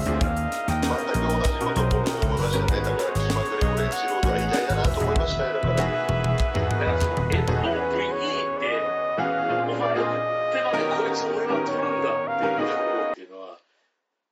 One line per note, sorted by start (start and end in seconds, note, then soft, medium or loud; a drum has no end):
0.00 0.06 C4 medium
0.00 0.06 D4 medium
0.00 0.06 F4 medium
0.00 0.07 G#4 medium
0.00 0.23 E5 medium
0.06 0.18 D2 medium
0.06 0.21 C4 medium
0.06 0.21 D4 medium
0.06 0.21 F4 medium
0.06 0.22 G#4 medium
0.06 closed hi-hat medium
0.21 0.45 D#2 loud
0.21 2.33 D#4 medium
0.21 2.34 A#4 medium
0.21 2.34 D#5 medium
0.21 0.68 F5 loud
0.21 kick loud
0.21 closed hi-hat medium
0.36 closed hi-hat soft
0.52 snare soft
0.52 closed hi-hat medium
0.68 0.92 D#2 medium
0.68 1.12 G5 loud
0.68 snare soft
0.68 closed hi-hat soft
0.82 1.29 B3 medium
0.82 1.30 C#4 medium
0.82 1.30 G4 medium
0.82 1.30 A#4 medium
0.82 snare loud
0.82 clap medium
0.98 closed hi-hat soft
1.14 1.39 A#1 medium
1.14 closed hi-hat medium
1.30 closed hi-hat medium
1.44 kick medium
1.44 clap medium
1.44 closed hi-hat loud
1.60 2.16 B2 medium
1.60 2.16 C#4 medium
1.60 1.67 F#4 medium
1.60 2.17 A#4 medium
1.60 closed hi-hat soft
1.67 2.20 G4 medium
1.76 2.00 B1 medium
1.76 2.10 C5 medium
1.76 closed hi-hat medium
1.91 kick medium
1.91 closed hi-hat soft
2.07 2.40 A#4 medium
2.07 snare loud
2.07 clap medium
2.22 2.34 C#2 medium
2.22 kick medium
2.22 closed hi-hat medium
2.37 2.53 F#1 medium
2.37 3.10 B4 loud
2.37 open hi-hat medium
2.53 2.65 G1 medium
2.53 2.62 B3 medium
2.53 2.62 C#4 medium
2.53 2.63 G4 medium
2.53 2.63 A#4 medium
2.53 closed hi-hat medium
2.68 2.93 G#1 loud
2.68 3.43 B3 medium
2.68 3.44 D#4 medium
2.68 4.81 F#4 medium
2.68 3.44 F#4 medium
2.68 4.81 G#4 medium
2.68 3.44 G#4 medium
2.68 4.81 C#5 medium
2.68 kick loud
2.68 closed hi-hat medium
2.84 closed hi-hat soft
2.99 snare soft
2.99 closed hi-hat medium
3.09 3.18 C5 medium
3.15 3.39 G#1 loud
3.15 3.63 C#5 medium
3.15 snare soft
3.15 closed hi-hat medium
3.30 snare loud
3.30 clap medium
3.45 closed hi-hat soft
3.61 3.86 B1 medium
3.61 3.79 D#5 loud
3.61 kick medium
3.61 closed hi-hat medium
3.77 3.94 E5 medium
3.77 closed hi-hat medium
3.92 4.87 F#5 loud
3.92 clap medium
3.92 closed hi-hat loud
4.08 closed hi-hat soft
4.22 4.47 A1 medium
4.22 4.42 B3 medium
4.22 4.42 D#4 medium
4.22 4.42 F#4 medium
4.22 4.42 G#4 medium
4.22 kick medium
4.22 closed hi-hat medium
4.38 closed hi-hat soft
4.53 4.82 B3 medium
4.53 4.82 D#4 medium
4.53 4.82 F#4 medium
4.53 4.82 G#4 medium
4.53 snare loud
4.53 clap medium
4.69 4.82 G#1 loud
4.69 closed hi-hat medium
4.84 4.97 E1 medium
4.84 6.71 E5 loud
4.84 kick loud
4.84 open hi-hat medium
5.00 5.16 D#1 medium
5.00 5.16 B3 medium
5.00 5.16 D#4 medium
5.00 5.16 F#4 medium
5.00 5.16 G#4 medium
5.00 closed hi-hat medium
5.16 5.40 E1 loud
5.16 7.28 F#4 medium
5.16 7.28 G#4 medium
5.16 7.28 B4 medium
5.16 kick loud
5.16 high tom medium
5.32 high tom soft
5.63 5.87 E1 loud
5.63 high tom medium
5.77 6.25 D#3 medium
5.77 6.24 B3 medium
5.77 6.25 F#4 medium
5.77 6.25 G#4 loud
5.77 clap medium
5.77 mid tom medium
6.09 6.33 E1 medium
6.09 mid tom medium
6.24 mid tom medium
6.39 kick medium
6.39 clap medium
6.53 6.67 E2 medium
6.53 7.10 B3 loud
6.53 7.11 D#4 medium
6.53 7.11 F#4 medium
6.53 7.11 G#4 loud
6.53 mid tom medium
6.71 7.36 B4 loud
6.71 mid tom medium
6.86 6.98 E2 medium
7.01 clap medium
7.01 floor tom loud
7.17 7.32 D#1 medium
7.17 floor tom medium
7.32 7.45 E1 medium
7.32 7.66 A4 medium
7.32 floor tom loud
7.47 7.60 D#1 medium
7.47 7.57 B3 loud
7.47 7.57 D#4 medium
7.47 7.57 F#4 medium
7.47 7.57 G#4 loud
7.47 floor tom medium
7.62 8.38 E3 medium
7.62 8.38 B3 medium
7.62 8.38 C#4 medium
7.62 8.38 F#4 medium
7.62 7.70 G4 medium
7.62 8.13 B4 loud
7.70 8.42 G#4 medium
8.12 8.59 C#5 loud
8.58 9.20 D#5 loud
9.17 9.36 E3 medium
9.17 9.37 B3 medium
9.17 9.37 C#4 medium
9.17 9.37 F#4 medium
9.17 9.37 G#4 medium
9.17 9.64 F5 loud
9.48 9.77 A#2 medium
9.48 9.77 C4 medium
9.48 9.77 D4 medium
9.48 9.77 F4 medium
9.48 9.77 G#4 medium
9.81 9.98 D5 loud
9.94 10.10 A#2 medium
9.94 10.11 C4 medium
9.94 10.11 D4 medium
9.94 10.11 F4 medium
9.94 10.11 G#4 medium
9.94 11.39 D#5 loud
10.73 11.19 D#3 medium
10.73 11.19 B3 medium
10.73 11.19 C#4 medium
10.73 10.79 F#4 medium
10.73 11.20 A#4 loud
10.80 11.23 G4 loud
11.49 12.06 D#3 medium
11.49 12.06 B3 medium
11.49 12.06 C#4 medium
11.49 12.06 G4 medium
11.49 12.06 A#4 medium
11.67 12.29 C#5 loud
12.28 12.61 F5 loud
12.42 12.51 D#3 medium
12.42 12.51 B3 medium
12.42 12.52 C#4 medium
12.42 12.52 G4 medium
12.42 12.52 A#4 medium
12.57 13.14 B3 medium
12.57 13.14 D#4 medium
12.57 13.14 F#4 medium
12.57 13.14 G#4 medium
12.57 13.14 D#5 loud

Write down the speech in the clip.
うん。全く同じことを僕も思いましたね。だから気まぐれオレンジロードは偉大だなと思いましたね、だから。だからその LOVE って、お前を振ってまでこいつを俺は取るんだっていう覚悟っていうのは、